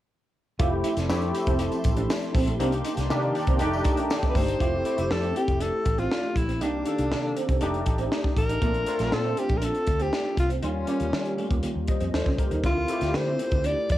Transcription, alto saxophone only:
4.30 4.38 B4 medium
4.37 5.13 C5 loud
5.12 5.36 A4 medium
5.37 5.63 G4 medium
5.62 6.00 A4 medium
5.99 6.38 F4 medium
6.37 6.61 E4 medium
6.63 7.58 D4 medium
8.38 9.15 A#4 loud
9.14 9.40 A4 medium
9.39 9.59 G4 medium
9.57 9.66 A#4 medium
9.65 10.03 A4 medium
10.02 10.39 G4 medium
10.39 10.50 F4 medium
10.64 11.60 C#4 medium
12.66 13.18 F4 medium
13.16 13.68 C5 medium
13.66 13.91 D5 medium
13.92 13.98 D5 medium

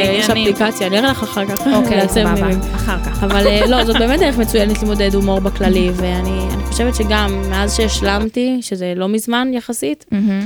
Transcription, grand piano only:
0.00 1.81 F3 medium
0.00 1.81 C4 medium
0.00 1.82 D4 medium
0.00 1.82 E4 medium
1.60 1.74 F5 medium
1.75 1.85 D5 medium
1.86 2.00 A#4 medium
2.01 2.25 G4 medium
2.10 4.14 G3 medium
2.10 4.14 A#3 medium
2.10 4.14 E4 medium
2.10 4.15 A4 medium
4.17 5.95 G3 medium
4.17 5.95 A#3 medium
4.17 5.96 E4 medium
4.17 5.96 A4 medium
5.98 8.01 F3 medium
5.98 8.02 C4 medium
5.98 8.02 D4 medium
5.98 8.03 A#4 medium
8.05 8.27 F3 medium
8.05 8.27 C4 medium
8.05 8.27 D4 medium
8.05 8.27 A#4 medium

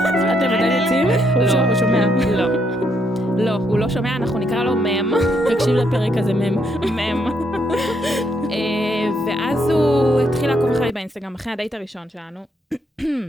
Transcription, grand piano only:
0.00 1.06 A1 medium
0.00 0.14 F#3 medium
0.00 0.15 C#4 medium
0.00 0.15 E4 medium
0.14 0.55 F#3 medium
0.14 0.55 C#4 medium
0.14 0.55 E4 medium
0.59 1.00 F#3 soft
0.59 0.99 C#4 medium
0.59 1.00 E4 medium
1.03 1.46 B1 medium
1.48 1.88 F#3 medium
1.48 1.89 B3 soft
1.48 1.89 D#4 medium
1.93 2.33 F#3 medium
1.93 2.33 B3 medium
1.93 2.33 D#4 medium
2.37 2.78 F#3 medium
2.37 2.78 B3 soft
2.37 2.78 D#4 medium
2.82 3.23 F#3 medium
2.82 3.23 B3 medium
2.82 3.23 D#4 medium
3.27 3.68 F#3 soft
3.27 3.68 B3 soft
3.27 3.68 D#4 soft
3.73 4.16 C#2 medium
4.19 4.61 E3 medium
4.19 4.61 G#3 soft
4.19 4.61 C#4 soft
4.65 5.11 F#2 medium
5.11 5.55 E3 soft
5.11 5.55 A#3 soft
5.11 5.55 C#4 medium
5.59 6.05 B1 medium
6.07 6.52 D#3 soft
6.07 6.53 A3 soft
6.07 6.53 B3 soft
6.56 7.05 E2 medium
7.07 7.53 E3 soft
7.07 7.53 G#3 soft
7.07 7.54 B3 soft
7.56 8.02 E3 soft
7.56 8.03 G#3 soft
7.56 8.03 B3 soft
8.06 8.51 E3 soft
8.06 8.51 G#3 soft
8.06 8.51 B3 soft
8.55 9.00 E3 soft
8.55 9.01 G#3 soft
8.55 9.01 B3 soft
9.04 9.48 E3 soft
9.04 9.48 G#3 soft
9.04 9.48 B3 soft
9.51 10.90 E1 medium
9.51 10.90 E2 medium
9.76 10.12 B2 medium
9.98 10.35 E3 medium
10.22 10.58 B3 soft
10.45 10.81 E4 medium
10.67 10.90 B3 medium

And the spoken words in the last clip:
אתם עדיין? יוצאים? לא. הוא שומע. לא. לא, הוא לא שומע, אנחנו נקרא לו מם. תקשיב לפרק הזה, מם. מם. אה, ואז הוא התחיל לעקוב אחריי באינסטגרם, אחרי הדייט הראשון שלנו.